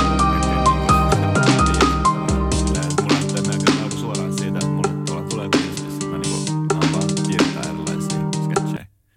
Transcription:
0.00 0.17 C2 loud
0.00 0.85 C2 loud
0.00 0.17 G2 medium
0.00 2.71 C3 medium
0.00 0.17 D#3 loud
0.00 0.18 D#3 medium
0.00 0.41 G3 medium
0.00 2.71 C4 medium
0.00 2.71 D#5 medium
0.00 2.71 G5 medium
0.00 0.16 D#6 medium
0.19 0.64 D#3 medium
0.19 0.63 D6 medium
0.19 closed hi-hat medium
0.42 1.34 G3 medium
0.42 closed hi-hat medium
0.66 0.88 D#3 medium
0.66 0.86 C6 medium
0.66 closed hi-hat medium
0.89 1.11 C2 loud
0.89 1.11 D#3 loud
0.89 1.32 D#6 loud
0.89 closed hi-hat medium
1.12 1.34 G2 loud
1.12 1.57 D#3 medium
1.12 cross-stick medium
1.12 closed hi-hat medium
1.35 1.58 C3 loud
1.35 2.27 G3 medium
1.35 1.56 F6 medium
1.35 closed hi-hat soft
1.43 closed hi-hat medium
1.48 snare medium
1.48 closed hi-hat medium
1.59 2.03 C2 loud
1.59 1.81 D#3 medium
1.59 1.79 D#6 medium
1.59 closed hi-hat medium
1.66 closed hi-hat medium
1.74 closed hi-hat medium
1.82 2.04 D#3 medium
1.82 2.03 D#6 medium
1.82 cross-stick loud
1.82 snare loud
1.82 closed hi-hat medium
2.05 2.50 D#3 medium
2.05 2.71 C6 medium
2.05 closed hi-hat medium
2.28 2.51 C2 loud
2.28 2.75 G3 medium
2.28 closed hi-hat medium
2.52 2.74 C2 loud
2.52 2.74 D#3 medium
2.52 closed hi-hat soft
2.52 open hi-hat medium
2.59 closed hi-hat medium
2.67 closed hi-hat medium
2.75 2.97 D3 medium
2.75 closed hi-hat medium
2.83 closed hi-hat medium
2.90 closed hi-hat medium
2.98 3.43 D3 medium
2.98 cross-stick medium
2.98 closed hi-hat medium
3.11 snare medium
3.21 4.13 G3 medium
3.21 closed hi-hat soft
3.29 closed hi-hat medium
3.37 closed hi-hat medium
3.44 3.66 D3 medium
3.44 closed hi-hat medium
3.52 closed hi-hat medium
3.60 closed hi-hat soft
3.68 3.90 D3 medium
3.68 snare loud
3.68 closed hi-hat medium
3.91 4.36 D3 medium
3.91 closed hi-hat medium
4.14 5.06 G3 medium
4.14 closed hi-hat medium
4.38 4.60 D3 medium
4.38 closed hi-hat medium
4.61 4.83 D3 loud
4.61 closed hi-hat medium
4.84 5.30 D3 medium
4.84 cross-stick medium
4.84 closed hi-hat medium
5.07 5.99 G3 medium
5.07 closed hi-hat medium
5.31 5.53 D3 medium
5.31 closed hi-hat medium
5.54 5.75 D3 medium
5.54 snare loud
5.54 closed hi-hat medium
5.77 6.23 D3 medium
5.77 closed hi-hat medium
6.00 6.47 G3 medium
6.00 closed hi-hat medium
6.24 6.47 D3 medium
6.24 open hi-hat medium
6.47 6.69 D#3 loud
6.47 closed hi-hat medium
6.70 7.16 D#3 medium
6.70 cross-stick medium
6.70 closed hi-hat medium
6.83 snare medium
6.93 7.85 G3 medium
6.93 closed hi-hat soft
7.01 closed hi-hat medium
7.09 closed hi-hat medium
7.17 7.39 D#3 medium
7.17 closed hi-hat medium
7.25 closed hi-hat medium
7.32 closed hi-hat soft
7.40 7.62 D#3 medium
7.40 snare loud
7.40 closed hi-hat medium
7.63 8.09 D#3 medium
7.63 closed hi-hat medium
7.87 8.77 G3 medium
7.87 closed hi-hat medium
8.10 8.32 D#3 medium
8.10 closed hi-hat medium
8.33 8.55 D#3 medium
8.33 closed hi-hat medium
8.56 8.77 D#3 medium
8.56 cross-stick medium
8.56 closed hi-hat medium

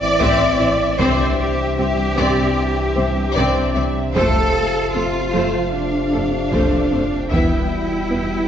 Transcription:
0.00 1.01 A1 medium
0.00 0.96 A2 medium
0.00 0.99 E3 medium
0.00 3.98 C4 medium
0.00 0.96 E4 medium
0.00 0.99 D5 loud
0.00 4.12 E5 medium
0.20 0.29 A1 medium
0.20 0.44 A3 medium
0.20 0.57 C4 medium
0.20 0.58 E5 medium
0.20 taiko medium
0.59 0.68 A1 medium
0.59 0.67 C4 medium
0.59 0.83 E4 medium
0.59 0.68 E5 medium
0.99 4.18 C2 medium
0.99 1.08 C2 medium
0.99 1.23 C3 medium
0.99 7.31 C3 medium
0.99 3.98 E3 medium
0.99 1.36 C4 medium
0.99 3.98 D4 medium
0.99 1.39 C5 medium
0.99 1.36 D5 medium
0.99 taiko loud
1.39 1.77 G4 medium
1.78 1.87 C2 medium
1.78 2.02 G3 medium
1.78 1.86 C4 medium
1.78 3.33 G4 medium
1.78 1.86 C5 soft
2.17 2.26 C2 medium
2.17 2.42 C3 medium
2.17 2.54 C4 medium
2.17 2.54 D5 medium
2.96 3.05 C2 soft
2.96 3.21 G3 medium
2.96 3.04 C4 soft
2.96 3.04 C5 medium
3.35 3.44 C2 medium
3.35 3.60 C3 medium
3.35 3.73 C4 medium
3.35 3.72 D5 medium
3.35 taiko medium
3.75 3.83 C2 medium
3.75 4.00 G3 medium
3.75 3.83 C4 soft
3.75 3.83 D5 medium
4.14 7.34 F1 medium
4.14 4.23 F2 medium
4.14 7.27 F3 medium
4.14 4.39 F3 medium
4.14 7.27 A3 medium
4.14 4.52 A3 medium
4.14 7.27 F4 medium
4.14 4.91 A4 medium
4.14 4.51 C5 medium
4.14 7.27 F5 medium
4.14 taiko medium
4.94 5.02 F2 soft
4.94 5.03 A3 soft
4.94 5.18 C4 medium
4.94 5.73 F4 medium
4.94 5.02 A4 soft
5.33 5.42 F2 medium
5.33 5.57 F3 medium
5.33 5.71 A3 soft
5.33 5.70 C5 medium
5.73 7.28 D4 medium
6.13 6.21 F2 soft
6.13 6.21 A3 soft
6.13 6.36 C4 medium
6.13 6.21 A4 soft
6.52 6.60 F2 medium
6.52 6.76 F3 medium
6.52 6.89 A3 medium
6.52 6.89 C5 medium
6.52 taiko medium
6.91 7.00 F2 soft
6.91 6.99 A3 soft
6.91 7.15 C4 medium
6.91 7.01 C5 soft
7.31 8.47 E1 medium
7.31 7.39 E2 medium
7.31 8.47 B2 soft
7.31 7.55 E3 medium
7.31 8.47 G3 soft
7.31 7.68 B3 medium
7.31 8.47 B3 soft
7.31 8.47 E4 medium
7.31 8.47 E4 soft
7.31 7.68 E5 soft
7.31 8.47 G5 soft
7.31 taiko medium
8.10 8.19 E2 soft
8.10 8.34 B3 soft
8.10 8.18 B3 soft
8.10 8.18 B4 soft

